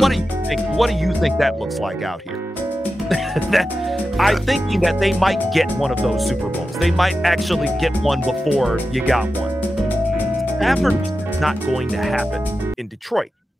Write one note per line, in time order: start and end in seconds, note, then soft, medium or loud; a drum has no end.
0.00 0.67 E1 medium
0.00 0.21 C4 medium
0.00 0.21 E4 medium
0.00 0.21 A4 loud
0.00 0.11 C5 medium
0.00 high bongo medium
0.00 low bongo medium
0.00 high conga medium
0.00 maracas medium
0.16 high conga medium
0.16 maracas soft
0.29 0.54 G#3 medium
0.29 0.55 D#4 medium
0.29 0.55 F#4 medium
0.29 0.36 F#5 medium
0.29 high bongo medium
0.29 maracas medium
0.44 0.73 E5 medium
0.44 high conga soft
0.44 maracas medium
0.58 high bongo medium
0.58 high conga medium
0.58 maracas medium
0.65 0.90 G#3 medium
0.65 0.91 D#4 medium
0.65 0.91 G#4 medium
0.72 1.12 B1 medium
0.72 1.12 D#5 medium
0.72 maracas soft
0.86 high bongo medium
0.86 high conga soft
0.86 maracas medium
1.00 1.21 G#3 medium
1.00 1.21 D#4 medium
1.00 1.21 F#4 medium
1.00 high conga soft
1.14 1.80 D#2 loud
1.14 1.45 E5 medium
1.14 high bongo medium
1.14 low bongo medium
1.14 high conga medium
1.14 maracas medium
1.28 1.43 G#3 medium
1.28 1.43 D#4 medium
1.28 1.43 G#4 medium
1.28 maracas soft
1.43 1.50 C#5 medium
1.58 1.73 B4 medium
1.64 1.84 D#3 medium
1.64 1.84 A3 medium
1.64 1.85 C#4 medium
1.64 1.85 F#4 medium
1.72 1.79 C#5 medium
1.87 2.40 C5 medium
1.92 2.00 D#3 medium
1.92 2.00 A3 medium
1.92 2.00 C#4 medium
1.92 2.00 F#4 medium
2.27 2.48 G#2 medium
2.27 2.48 C4 medium
2.27 2.48 D#4 medium
2.27 2.49 F#4 medium
2.56 2.97 C#2 medium
2.56 2.86 B3 medium
2.56 2.86 D#4 medium
2.56 2.86 E4 medium
2.56 2.84 C#5 medium
2.56 high bongo medium
2.56 high conga soft
2.56 maracas medium
2.71 high conga soft
2.71 maracas soft
2.85 high bongo medium
2.85 high conga medium
2.85 maracas medium
2.99 3.39 G#1 medium
2.99 3.24 B3 medium
2.99 3.24 D#4 medium
2.99 3.24 E4 medium
2.99 3.14 E5 medium
2.99 high conga loud
2.99 maracas soft
3.14 3.28 F#5 loud
3.14 high bongo medium
3.14 high conga soft
3.14 maracas medium
3.28 3.58 G#5 loud
3.28 high conga soft
3.28 maracas soft
3.35 3.60 B3 medium
3.35 3.60 D#4 medium
3.35 3.60 E4 medium
3.42 4.07 C#2 medium
3.42 high bongo medium
3.42 low bongo medium
3.42 high conga medium
3.42 maracas medium
3.56 3.72 F#5 medium
3.56 high conga medium
3.56 maracas soft
3.70 4.00 B3 medium
3.70 4.00 D#4 medium
3.70 4.00 F4 medium
3.70 3.85 F5 loud
3.70 high bongo medium
3.70 high conga soft
3.70 maracas medium
3.84 4.00 C#5 medium
3.84 high bongo soft
3.84 high conga soft
3.84 maracas soft
3.98 4.26 B4 medium
3.98 high bongo medium
3.98 high conga medium
3.98 maracas medium
4.12 4.53 G#1 loud
4.12 4.37 B3 medium
4.12 4.37 D#4 medium
4.12 4.38 F4 medium
4.12 high conga soft
4.12 low conga medium
4.12 maracas soft
4.27 high bongo medium
4.27 high conga soft
4.27 low conga medium
4.27 maracas medium
4.41 high bongo soft
4.41 high conga soft
4.41 maracas soft
4.48 4.73 B3 medium
4.48 4.73 D#4 medium
4.48 4.73 G#4 loud
4.55 5.21 F#1 medium
4.55 high bongo medium
4.55 low bongo medium
4.55 high conga soft
4.55 maracas medium
4.70 high bongo soft
4.70 high conga medium
4.70 maracas soft
4.83 5.13 A3 medium
4.83 5.13 B3 medium
4.83 5.13 E4 medium
4.83 5.14 G#4 medium
4.83 5.11 C#5 medium
4.83 high bongo medium
4.83 maracas medium
4.98 high conga soft
4.98 maracas soft
5.12 high bongo medium
5.12 high conga medium
5.12 maracas medium
5.26 5.66 F#2 medium
5.26 5.51 A3 medium
5.26 5.51 B3 medium
5.26 5.51 E4 medium
5.26 5.51 G#4 medium
5.26 5.40 E5 loud
5.26 high conga loud
5.26 maracas soft
5.40 5.48 F#5 medium
5.40 high bongo medium
5.40 high conga soft
5.40 maracas medium
5.55 5.85 G#5 loud
5.55 high conga soft
5.55 maracas soft
5.61 5.86 A3 medium
5.61 5.86 B3 medium
5.61 5.86 E4 medium
5.61 5.86 G#4 medium
5.68 6.34 B1 loud
5.68 high bongo medium
5.68 low bongo medium
5.68 high conga medium
5.68 maracas medium
5.84 5.90 F#5 medium
5.84 maracas soft
5.96 6.26 A3 medium
5.96 6.27 C#4 medium
5.96 6.27 D#4 medium
5.96 6.27 G#4 medium
5.96 6.08 D#5 medium
5.96 high bongo medium
5.96 high conga loud
5.96 maracas medium
6.08 6.12 C5 medium
6.08 high bongo soft
6.08 high conga medium
6.08 maracas soft
6.13 6.25 C#5 medium
6.25 6.52 B4 medium
6.25 high bongo medium
6.25 high conga loud
6.25 maracas medium
6.39 6.79 B2 medium
6.39 6.64 A3 medium
6.39 6.64 C#4 medium
6.39 6.64 D#4 medium
6.39 6.64 G#4 medium
6.39 low conga medium
6.39 maracas soft
6.54 high bongo medium
6.54 low conga loud
6.54 maracas medium
6.68 high bongo soft
6.68 low conga medium
6.68 maracas soft
6.74 6.99 A3 medium
6.74 6.99 C#4 medium
6.74 6.99 D#4 medium
6.74 6.99 B4 loud
6.82 7.47 E2 loud
6.82 high bongo medium
6.82 low bongo medium
6.82 low conga medium
6.82 maracas medium
6.96 high bongo soft
6.96 low conga medium
6.96 maracas soft
7.09 7.39 G#3 medium
7.09 7.39 D#4 medium
7.09 7.39 F#4 medium
7.09 7.37 D#5 medium
7.09 high bongo medium
7.09 high conga soft
7.09 maracas medium
7.25 high conga soft
7.25 maracas soft
7.38 high bongo medium
7.38 high conga loud
7.38 maracas medium
7.51 7.91 B1 medium
7.51 7.77 G#3 medium
7.51 7.77 D#4 medium
7.51 7.77 F#4 medium
7.51 7.67 E5 medium
7.51 high conga loud
7.51 maracas soft
7.66 7.79 F#5 medium
7.66 high bongo medium
7.66 high conga soft
7.66 maracas medium
7.80 8.06 G#5 loud
7.80 high conga soft
7.80 maracas soft
7.87 8.12 G#3 medium
7.87 8.12 D#4 medium
7.87 8.12 G#4 medium
7.94 8.59 D2 loud
7.94 high bongo medium
7.94 low bongo medium
7.94 high conga medium
7.94 maracas medium
8.07 8.23 F#5 medium
8.07 maracas soft
8.21 8.52 C4 medium
8.21 8.52 E4 medium
8.21 8.52 F#4 medium
8.21 8.28 E5 medium
8.21 high bongo medium
8.21 high conga soft
8.21 maracas medium
8.35 8.50 C5 medium
8.35 high bongo soft
8.35 high conga soft
8.35 maracas soft
8.49 8.76 B4 medium
8.49 high bongo medium
8.49 high conga medium
8.49 maracas medium
8.64 9.04 A1 loud
8.64 8.89 C4 medium
8.64 8.89 E4 medium
8.64 8.90 F#4 medium
8.64 high conga soft
8.64 low conga medium
8.64 maracas soft
8.78 high bongo medium
8.78 high conga soft
8.78 low conga medium
8.78 maracas medium
8.93 high bongo soft
8.93 high conga soft
8.93 maracas soft
8.99 9.24 C4 loud
8.99 9.24 E4 medium
8.99 9.25 F#4 loud
9.06 9.72 C#2 medium
9.06 high bongo medium
9.06 low bongo medium
9.06 high conga soft
9.06 maracas medium
9.21 high bongo soft
9.21 high conga medium
9.21 maracas soft
9.35 9.65 B3 medium
9.35 9.65 D#4 medium
9.35 9.65 E4 medium
9.35 9.79 C#5 medium
9.35 high bongo medium
9.35 maracas medium
9.49 high conga soft
9.49 maracas soft
9.63 high bongo medium
9.63 high conga loud
9.63 maracas medium
9.77 10.17 G#1 loud
9.77 10.02 B3 medium
9.77 10.02 D#4 medium
9.77 10.02 F#4 medium
9.77 9.91 D#5 loud
9.77 high conga loud
9.77 maracas soft
9.91 10.49 E5 loud
9.91 high bongo medium
9.91 high conga soft
9.91 maracas medium
10.05 high conga soft
10.05 maracas soft
10.12 10.37 B3 medium
10.12 10.38 D#4 medium
10.12 10.38 E4 medium
10.19 10.85 B1 medium
10.19 high bongo medium
10.19 low bongo medium
10.19 high conga medium
10.19 maracas medium
10.34 maracas soft
10.47 10.78 A3 medium
10.47 10.78 C#4 medium
10.47 10.78 D#4 medium
10.47 11.43 D#5 medium
10.47 high bongo medium
10.47 high conga soft
10.47 maracas medium
10.62 high bongo soft
10.62 high conga soft
10.62 maracas soft
10.76 high bongo medium
10.76 high conga medium
10.76 maracas medium
10.90 11.30 F#2 medium
10.90 11.15 A3 medium
10.90 11.15 C#4 medium
10.90 11.15 D#4 medium
10.90 high bongo medium
10.90 high conga soft
10.90 low conga medium
10.90 maracas soft
11.00 high bongo medium
11.05 high conga soft
11.05 maracas medium
11.19 low bongo medium
11.19 high conga soft
11.19 maracas soft
11.25 11.50 A3 loud
11.25 11.51 C#4 medium
11.25 11.51 F#4 loud
11.25 low bongo medium
11.33 11.98 E2 medium
11.33 high conga soft
11.33 maracas medium
11.38 low bongo medium
11.46 high conga medium
11.46 maracas soft
11.56 low bongo medium
11.60 11.86 G#3 medium
11.60 11.86 D#4 medium
11.60 11.86 F#4 loud
11.60 high conga soft
11.60 maracas medium
11.75 high conga soft
11.75 maracas soft
11.89 12.04 D#5 medium
11.89 high conga medium
11.89 maracas medium
11.95 12.21 G#3 medium
11.95 12.21 D#4 medium
11.95 12.21 G#4 medium
12.03 12.43 B1 medium
12.03 12.17 D5 medium
12.03 high conga loud
12.03 maracas soft
12.17 12.44 E5 medium
12.17 high conga soft
12.17 maracas medium
12.30 12.51 G#3 medium
12.30 12.51 D#4 medium
12.30 12.51 G#4 medium
12.30 high conga soft
12.30 maracas soft
12.45 12.74 G#1 medium
12.45 high conga medium
12.45 maracas medium
12.59 12.74 G#3 medium
12.59 12.74 D#4 medium
12.59 12.74 F#4 loud
12.59 high conga medium
12.59 maracas soft